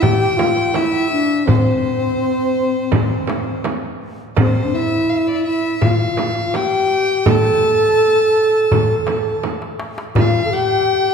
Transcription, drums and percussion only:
0.03 frame drum, darbuka dum
0.39 darbuka tek, frame drum
0.58 darbuka ka
0.74 darbuka tek, frame drum
0.94 darbuka ka
1.31 darbuka ka
1.47 frame drum, darbuka dum
1.85 darbuka ka
2.21 darbuka ka
2.57 darbuka ka
2.92 frame drum, darbuka dum
3.27 darbuka tek, frame drum
3.47 darbuka ka
3.64 darbuka tek, frame drum
3.84 darbuka ka
4.20 darbuka ka
4.36 frame drum, darbuka dum
4.74 darbuka ka
5.10 darbuka ka
5.46 darbuka ka
5.82 frame drum, darbuka dum
6.17 darbuka tek, frame drum
6.37 darbuka ka
6.54 darbuka tek, frame drum
6.73 darbuka ka
7.09 darbuka ka
7.26 frame drum, darbuka dum
7.62 darbuka ka
7.99 darbuka ka
8.35 darbuka ka
8.71 darbuka dum, frame drum
9.07 darbuka tek, frame drum
9.25 darbuka ka
9.43 darbuka tek, frame drum
9.62 darbuka ka
9.80 darbuka tek
9.98 darbuka ka
10.15 darbuka dum, frame drum
10.52 darbuka ka
10.89 darbuka ka

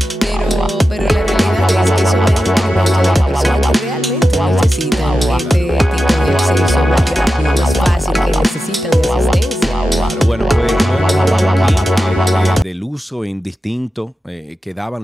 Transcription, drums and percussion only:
0.01 closed hi-hat
0.10 closed hi-hat
0.21 snare, closed hi-hat
0.51 tambourine
0.69 closed hi-hat
0.80 kick, closed hi-hat
1.10 kick, cross-stick, closed hi-hat
1.28 closed hi-hat
1.39 snare, closed hi-hat
1.69 closed hi-hat, tambourine
1.87 closed hi-hat
1.98 closed hi-hat
2.27 kick, cross-stick, closed hi-hat
2.36 closed hi-hat
2.46 closed hi-hat
2.57 snare, closed hi-hat
2.86 tambourine
3.04 closed hi-hat
3.16 kick, closed hi-hat
3.45 cross-stick, closed hi-hat
3.63 closed hi-hat
3.74 snare, closed hi-hat
4.04 tambourine
4.22 kick, closed hi-hat
4.33 closed hi-hat
4.63 kick, closed hi-hat
4.72 closed hi-hat
4.81 closed hi-hat
4.92 snare, closed hi-hat
5.21 tambourine
5.39 closed hi-hat
5.51 kick, closed hi-hat
5.80 kick, cross-stick, closed hi-hat
5.98 closed hi-hat
6.09 snare, closed hi-hat
6.39 closed hi-hat, tambourine
6.57 closed hi-hat
6.68 closed hi-hat
6.97 kick, cross-stick, closed hi-hat
7.07 closed hi-hat
7.16 closed hi-hat
7.27 snare, closed hi-hat
7.56 tambourine
7.75 closed hi-hat
7.86 kick, closed hi-hat
8.15 cross-stick, closed hi-hat
8.33 closed hi-hat
8.45 snare, closed hi-hat
8.74 tambourine
8.92 kick, closed hi-hat
9.04 closed hi-hat
9.33 kick, closed hi-hat
9.42 closed hi-hat
9.51 closed hi-hat
9.62 snare, closed hi-hat
9.92 tambourine
10.10 closed hi-hat
10.21 kick, closed hi-hat
10.51 kick, cross-stick, closed hi-hat
10.69 closed hi-hat
10.80 snare, closed hi-hat
11.09 closed hi-hat, tambourine
11.27 closed hi-hat
11.38 closed hi-hat
11.68 kick, cross-stick, closed hi-hat
11.77 closed hi-hat
11.86 closed hi-hat
11.97 snare, closed hi-hat
12.27 tambourine
12.45 closed hi-hat
12.56 kick, closed hi-hat

